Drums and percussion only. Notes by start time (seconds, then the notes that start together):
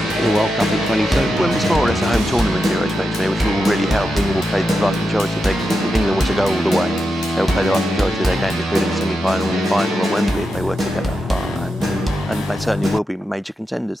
0.10 crash
0.24 snare
0.35 crash
0.60 snare, crash
0.86 crash
1.12 kick, snare
1.25 high tom
1.37 mid tom
1.51 snare
1.63 snare
1.75 kick
1.88 floor tom
2.01 snare
2.14 kick, crash
2.39 kick, ride
2.63 snare, ride
2.89 ride
3.14 ride
3.40 kick, ride
3.65 snare, ride
3.91 kick, ride
4.16 kick, ride
4.42 ride
4.69 snare, ride
4.94 ride
5.20 ride
5.44 kick, ride
5.58 snare
5.70 snare, ride
5.95 kick, ride
6.20 kick, ride
6.46 ride
6.71 snare, ride
6.98 ride
7.23 ride
7.48 kick, ride
7.62 snare
7.74 snare, ride
7.99 kick, ride
8.25 kick, ride
8.50 ride
8.75 snare, ride
9.01 ride
9.26 snare
9.39 snare
9.65 snare
9.78 snare
10.03 snare
10.16 snare
10.28 kick, open hi-hat
10.53 open hi-hat
10.78 snare, open hi-hat
11.04 kick, open hi-hat
11.30 kick, open hi-hat
11.55 open hi-hat
11.81 snare, open hi-hat
12.07 kick, open hi-hat
12.32 open hi-hat
12.58 open hi-hat
12.83 snare, open hi-hat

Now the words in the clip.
the World Cup in 22. Well, it's more or less a home tournament, Euro 2020, which will really help. England will play the vast majority of their, if, if England were to go all the way, they will play the vast majority of their games, including the semi-final and the final at Wembley, if they were to get that far. And, and, and they certainly will be major contenders.